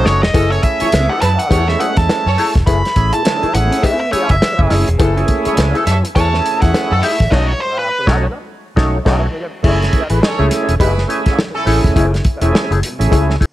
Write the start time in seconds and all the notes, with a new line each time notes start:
Already playing: A3 C#4 D#4 F#4
0.04 F#1 D#4 A4 C#5, snare
0.22 E1 D#5, muted hollow-body jazz guitar stroke, snare
0.34 F#1 A3 C#4 E4 G#4 A4, kick, closed hi-hat, cowbell
0.51 A3 C#4 E4 G#4 C#5, muted hollow-body jazz guitar stroke, closed hi-hat
0.63 E5, muted hollow-body jazz guitar stroke, kick, closed hi-hat
0.80 A3 C#4 E4 G#4 A4 C#5, muted fingered electric bass stroke, closed hi-hat
0.92 C#2, snare, closed hi-hat, cowbell
1.09 A3 C#4 E4 G#4 A4 F#5
1.21 F#2 E4 G#4 B4 A5, snare, closed hi-hat
1.38 F#5, muted hollow-body jazz guitar stroke, closed hi-hat
1.49 E2 A3 C#4 E4 G#4 A4 C#5, kick, closed hi-hat, cowbell
1.68 G#3 A3 C#4 E4 E5, muted hollow-body jazz guitar stroke, snare
1.79 A3 E4 G#4 F#5, closed hi-hat
1.97 E2 A5, kick, snare, closed hi-hat
2.09 muted hollow-body jazz guitar stroke, snare, closed hi-hat, cowbell
2.26 F#2 C#4 A4 C#5, muted hollow-body jazz guitar stroke
2.38 A3 E4 G#4, open hi-hat
2.55 E1, muted hollow-body jazz guitar stroke, kick, snare, closed hi-hat
2.66 F#1 A3 E4 G#4 B5, kick, closed hi-hat, cowbell
2.85 muted hollow-body jazz guitar stroke, snare, closed hi-hat
2.96 A1 A3 C#4 E4 G#4, muted hollow-body jazz guitar stroke, kick, closed hi-hat
3.13 A3 E4 G#4 A5, closed hi-hat
3.24 A3 C#4 E4 G#4, snare, closed hi-hat, cowbell
3.42 A3 E4 G#4, muted fingered electric bass stroke, closed hi-hat
3.53 A1 A3 C#4 E4 G#4 F#5, closed hi-hat
3.72 muted hollow-body jazz guitar stroke, closed hi-hat
3.82 A3 E4 G#4 E5, kick, closed hi-hat, cowbell
4.00 E5, muted hollow-body jazz guitar stroke
4.11 A3 C#4 E4 G#4 C#5, muted fingered electric bass stroke, closed hi-hat
4.29 F#1 E5, kick, closed hi-hat
4.41 muted hollow-body jazz guitar stroke, snare, closed hi-hat, cowbell
4.58 F#1 A3 C#4 E4 G#4, muted hollow-body jazz guitar stroke, kick
4.70 F#1 A3 E4 G#4, snare, open hi-hat
4.88 E1, muted hollow-body jazz guitar stroke, closed hi-hat
4.99 F#1 A3 C#4 E4 G#4 A4, kick, closed hi-hat, cowbell
5.16 A3 C#4 E4 G#4, closed hi-hat
5.27 muted hollow-body jazz guitar stroke, kick, closed hi-hat
5.45 A3 C#4 E4 G#4 A4 C#5, muted fingered electric bass stroke, closed hi-hat
5.57 C#2, muted hollow-body jazz guitar stroke, snare, closed hi-hat, cowbell
5.74 A3 C#4 E4 G#4 A4, closed hi-hat
5.86 F#2 A4 C#5 E5, muted hollow-body jazz guitar stroke, snare, closed hi-hat
6.04 muted hollow-body jazz guitar stroke, closed hi-hat
6.15 E2 A3 C#4 E4 G#4 A4 C#5 A5, kick, closed hi-hat, cowbell
6.32 A3 C#4 E4 G#4, snare
6.44 muted hollow-body jazz guitar stroke, closed hi-hat
6.61 E2 A3 E4 G#4 F#5, kick, snare, closed hi-hat
6.74 snare, closed hi-hat, cowbell
6.91 F#2 C#4 E4 A4, muted hollow-body jazz guitar stroke
7.02 A3 E4 G#4 E5, open hi-hat
7.20 A1, muted hollow-body jazz guitar stroke, kick, snare, closed hi-hat
7.31 B1 A3 C#4 D#4 F#4 A4 C#5 D#5, kick, snare, crash
7.48 C#5
7.60 C5
7.79 B4
8.06 B1 A3 C#4 D#4 F#4 A4 C#5, kick, snare
8.76 B1 A3 C#4 D#4 F#4 A4 C#5, kick, snare
9.05 B1 A3 C#4 D#4 F#4 A4 C#5, kick, snare, crash
9.63 F#1 A3 C#4 E4 G#4, kick, crash
9.81 muted hollow-body jazz guitar stroke, snare, closed hi-hat
9.93 muted hollow-body jazz guitar stroke, kick, closed hi-hat
10.10 A1 A3 E4 G#4 B4, closed hi-hat
10.22 C#4 A4 C#5, muted hollow-body jazz guitar stroke, snare
10.38 C#2 A3 C#4 E4 G#4
10.51 snare, closed hi-hat
10.68 E1, muted hollow-body jazz guitar stroke, closed hi-hat
10.80 F#1 A3 E4 G#4 B4, kick, closed hi-hat
10.97 muted hollow-body jazz guitar stroke, snare
11.07 A3 C#4 E4 G#4, closed hi-hat
11.26 muted hollow-body jazz guitar stroke, kick, snare, closed hi-hat
11.38 muted hollow-body jazz guitar stroke, snare
11.54 C#4 E4 A4, muted hollow-body jazz guitar stroke
11.66 A1 A3 C#4 E4 G#4, open hi-hat
11.84 E1, muted hollow-body jazz guitar stroke, kick, snare, closed hi-hat
11.96 F#1 A3 E4 G#4, kick, closed hi-hat
12.13 muted hollow-body jazz guitar stroke, snare, closed hi-hat
12.24 muted hollow-body jazz guitar stroke, kick, closed hi-hat
12.41 E1 A3 C#4 E4 G#4, closed hi-hat
12.53 muted hollow-body jazz guitar stroke, snare
12.71 F#1 A3 E4 G#4, closed hi-hat
12.83 closed hi-hat
12.99 A1 A3 C#4 E4 G#4, muted hollow-body jazz guitar stroke, closed hi-hat
13.11 C#2 A3 E4 G#4, kick, closed hi-hat
13.29 muted hollow-body jazz guitar stroke, snare
13.40 A3 E4 G#4, kick, closed hi-hat